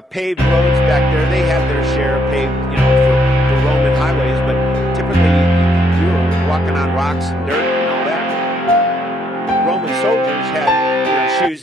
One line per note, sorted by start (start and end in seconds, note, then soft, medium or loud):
0.38 2.72 C2 medium
0.38 1.18 C3 medium
0.38 1.19 E3 medium
0.38 1.18 G3 medium
0.38 1.19 C4 medium
0.38 1.19 E4 medium
0.38 1.21 C5 medium
1.18 1.58 G3 soft
1.18 1.58 C4 medium
1.18 1.57 E4 medium
1.18 1.57 C5 medium
1.58 2.38 C3 soft
1.58 2.38 E3 medium
1.58 2.39 G3 medium
1.58 2.38 C4 medium
1.58 2.37 E4 medium
1.58 2.36 C5 medium
2.37 2.76 G3 soft
2.37 2.77 C4 soft
2.37 2.77 E4 soft
2.37 2.76 C5 soft
2.77 5.10 C2 medium
2.77 3.56 C3 medium
2.77 3.56 E3 medium
2.77 3.55 G3 medium
2.77 3.56 C4 medium
2.77 3.57 E4 medium
2.77 3.58 C5 medium
3.56 3.95 G3 soft
3.56 3.95 C4 medium
3.56 3.95 E4 medium
3.56 3.94 C5 medium
3.96 4.75 C3 soft
3.96 4.75 E3 medium
3.96 4.77 G3 medium
3.96 4.76 C4 medium
3.96 4.74 E4 medium
3.96 4.74 C5 medium
4.74 5.12 G3 soft
4.74 5.13 C4 soft
4.74 5.14 E4 soft
4.74 5.14 C5 soft
5.13 7.48 F2 medium
5.13 7.47 F2 medium
5.13 7.48 C3 medium
5.13 5.92 F3 medium
5.13 5.92 G3 medium
5.13 7.49 A3 medium
5.13 5.93 C4 medium
5.13 7.49 F4 medium
5.13 5.94 G4 medium
5.13 5.93 A4 medium
5.92 6.32 G3 medium
5.92 6.31 C4 medium
5.92 6.30 G4 medium
5.92 6.30 A4 medium
6.31 7.12 F3 medium
6.31 7.13 G3 medium
6.31 7.13 C4 medium
6.31 7.11 G4 medium
6.31 7.09 A4 medium
7.10 7.50 C4 soft
7.10 7.51 G4 soft
7.10 7.50 A4 soft
7.50 9.85 F2 medium
7.50 9.85 C3 medium
7.50 8.29 F3 medium
7.50 8.28 G3 medium
7.50 9.86 A3 medium
7.50 8.28 C4 medium
7.50 9.86 F4 medium
7.50 8.29 G4 medium
7.50 8.30 A4 medium
8.29 8.69 G3 medium
8.29 8.69 C4 medium
8.29 8.68 G4 medium
8.29 8.67 A4 medium
8.67 9.49 F3 medium
8.67 9.49 G3 soft
8.67 9.48 C4 medium
8.67 9.48 G4 medium
8.67 9.46 A4 medium
8.67 9.50 F5 medium
9.47 9.88 C4 soft
9.47 9.88 G4 soft
9.47 9.87 A4 soft
9.47 10.70 G5 medium
9.87 10.27 C3 medium
9.87 10.27 E3 medium
9.87 10.27 G3 medium
9.87 10.27 C4 medium
9.87 10.26 E4 medium
9.87 10.25 C5 medium
10.26 10.64 G3 soft
10.26 10.65 C4 soft
10.26 10.66 E4 soft
10.26 10.66 C5 soft
10.65 11.05 G3 medium
10.65 11.04 C4 medium
10.65 11.04 E4 medium
10.65 11.03 C5 medium
10.65 11.48 A5 medium
11.04 11.46 C3 soft
11.04 11.46 E3 soft
11.04 11.43 G3 medium
11.04 11.44 C4 medium
11.04 11.45 E4 medium
11.04 11.49 G4 medium
11.04 11.45 C5 medium
11.44 11.49 G3 medium
11.44 11.49 C4 soft
11.44 11.49 G5 medium